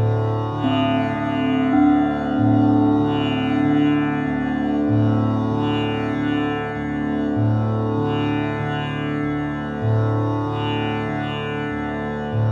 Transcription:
Already playing: D2 A2 D3
0.51 D3
0.64 C4
1.14 D3
1.73 D2 D4
2.38 A2
3.00 D3
3.64 D3
4.25 D2
4.88 A2
5.51 D3
6.13 D3
6.75 D2
7.35 A2
7.97 D3
8.59 D3
9.23 D2
9.81 A2
10.45 D3
11.08 D3
11.70 D2
12.32 A2

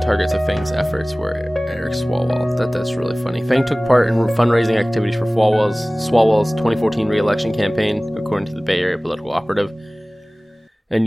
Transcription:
Already playing: D#2 D#3 F#4 D#5 F#5
0.07 cajon slap
0.31 D#5, cajon slap
0.44 cajon slap
0.57 cajon slap
0.81 cajon bass
1.06 cajon slap
1.55 B2 B3 F#4 C#5
2.30 D#5
3.54 A#2 A#3 F4 F5
4.28 C#5
4.53 F5
5.52 D#3 A#3 F#4 C#5 F#5

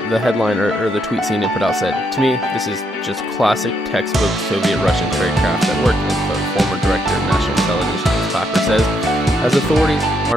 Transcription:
Already playing: F#3 A3 A4 F#5 D6
0.00 D4 F#4
0.22 A2 E3 A3 C#4 E4 E5 C#6
0.46 A2 E3 A3 C#4 E4
0.71 A2 E3 A3 C#4 E4 E5
0.96 A2 E3 A3 C#4 E4
1.18 D3 A3 D4 F#4 F#5
1.23 F#5 D6
1.44 D3 A3 D4 F#4 A5
1.69 D3 A3 D4 F#4 F#5
1.92 G3 B3 D4 B4 G5
1.96 G4
2.18 G3 B3 D4 G4 A5
2.43 G3 B3 D4 G4 G5
2.67 G3 B3 D4 G4
2.93 G3 B3 D4 G4
3.16 F#3 A3 D4 F#4 A4 F#5 D6
3.42 F#3 A3 D4 F#4
3.67 F#3 A3 D4 F#4
3.91 F#3 A3 D4 F#4
4.14 A1 A2 E3 A3 C#4 E4 E5 C#6, kick, crash
4.39 A2 E3 A3 C#4 E4, open hi-hat
4.62 A2 E3 A3 E4 E5, snare, open hi-hat
4.67 C#4
4.76 A1
4.80 E5
4.87 A2 E3 A3 C#4 E4 F#5, kick, open hi-hat
5.11 D2 D3 A3 D4 F#4 F#5 D6, open hi-hat
5.36 A1 D3 A3 D4 F#4 A5, kick, open hi-hat
5.60 D3 A3 D4 F#4 F#5 C#6, snare, open hi-hat
5.73 D2
5.84 G1 G3 B3 D4 G4 B4 G5 B5, kick, open hi-hat
6.09 G3 B3 D4 G4 G5, open hi-hat
6.34 G3 B3 D4 G4, open hi-hat
6.57 B1 G3 B3 D4 G4 G5, snare, open hi-hat
6.83 G2 G3 B3 D4 G4, kick, open hi-hat
7.06 F#1 F#3 A4 F#5 A5 E6, open hi-hat
7.10 A3 D4 F#4
7.30 C#2 F#3 A3 D4 F#4 C#6, kick, open hi-hat
7.55 A1 F#3 A3 D4 F#4 A5 D6, snare, open hi-hat
7.80 G1 F#3 A3 D4 F#4, open hi-hat
7.95 snare
8.04 A1 A2 E3 A3 C#4 E4 E5 C#6 E6, kick, crash
8.08 E5
8.29 A2 E3 A3 C#4 E4, open hi-hat
8.54 A2 E3 A3 C#4 E4 E5, snare, open hi-hat
8.67 A1
8.79 A2 E3 A3 C#4 E4, kick, open hi-hat
9.01 D2 D3 A3 D4 F#4 F#5 D6, open hi-hat
9.07 F#5
9.27 A1 D3 A3 D4 F#4, kick, open hi-hat
9.51 D3 A3 D4 F#4, snare, open hi-hat
9.64 A1
9.76 G1 G3 B3 D4 G4 B4 G5 B5, kick, open hi-hat
10.00 G3 B3 D4 G4 A5, open hi-hat
10.25 G3 B3 D4 G4, open hi-hat

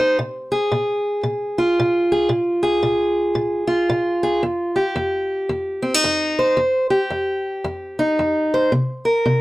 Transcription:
Already playing: F2 D#4
0.00 C5
0.19 A#2
0.52 G#4
0.72 A#2
1.23 A#2
1.58 F4
1.79 A#2
2.12 G#4
2.29 A#2
2.63 G#4
2.83 A#2
3.35 A#2
3.67 F4
3.89 A#2
4.23 G#4
4.43 F2
4.76 G4
4.96 F2
5.49 F2
5.82 C4
5.94 D#4
6.04 F2
6.39 C5
6.57 F2
6.90 G4
7.10 F2
7.64 F2
7.99 D#4
8.19 F2
8.54 C5
8.72 C3
9.05 A#4
9.26 C3

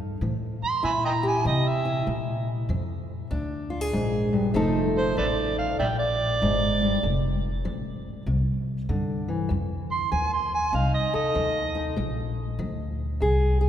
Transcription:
Already playing: G2 C3
0.21 A2 E3
0.63 C6, muted upright bass stroke
0.83 G2 A#2 E4 E5 G#5 B5
1.05 D#5 G5 A#5
1.23 G4
1.27 G#5
1.44 C3 E3 D#5
1.68 E5
1.85 E4
2.07 A#2
2.69 F2 F3
3.31 D2 F2 D4
3.70 F4
3.81 G#4
3.93 A#1 G#2
4.33 G2
4.54 F1 F2 F3 A3 D#4 A4
4.98 C5
5.17 A1 F3 A4 B4 D5
5.58 F5
5.79 A#1 A#2 D5 E5 G5
5.99 D5
6.42 G1 G#2
6.82 G2
7.03 F1 F2
7.65 A1 F3
8.26 C2 C3
8.89 G2 D3
9.28 E3
9.49 F2
9.91 C6
10.12 D#2 F3 G#5
10.33 C6
10.54 G#5
10.73 C2 C3 D#4 F5
10.94 D#5
11.13 A4 D#5, muted upright bass stroke
11.35 D#2 F3
11.75 D#4
11.96 A#1 A#2
12.59 D2 F3
13.20 C2 F2 G#4
13.61 G#4

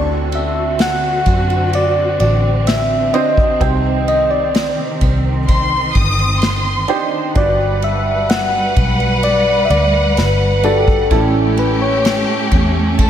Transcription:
Already playing: D2 D3 C4 D4 F#4 A4
0.32 E5, ride
0.79 F#5, snare, ride
1.26 F#2, kick, ride
1.50 ride
1.73 D5, ride
2.20 A1 D5, ride
2.67 E5, snare, ride
3.13 C4 D4 F#4 C5 D#5, ride
3.37 kick
3.60 C2 C3 D#3 C4 D#4 G4 C5, kick, ride
4.08 D#5, ride
4.30 D5
4.55 snare, ride
5.01 C2, kick, ride
5.48 C6, kick, ride
5.95 G1 D#6, kick, ride
6.19 ride
6.42 C6, snare, ride
6.88 D4 D#4 G4 C5, ride
7.35 G1 G2 G3 D4 F#4 G4 B4 D5 F#5, kick, ride
7.82 E5, ride
8.29 F#5, snare, ride
8.76 B1, kick, ride
9.00 ride
9.23 D5, ride
9.65 E5
9.70 D2 D5, ride
10.17 G1 B4, snare, ride
10.63 D4 F#4 G4 A4 D5, ride
10.88 kick
11.11 A1 A2 A3 C#4 E4 G4 A4, kick, ride
11.57 B4, ride
11.82 C#5
12.05 snare, ride
12.51 E2, kick, ride
12.98 A4 A5, kick, ride

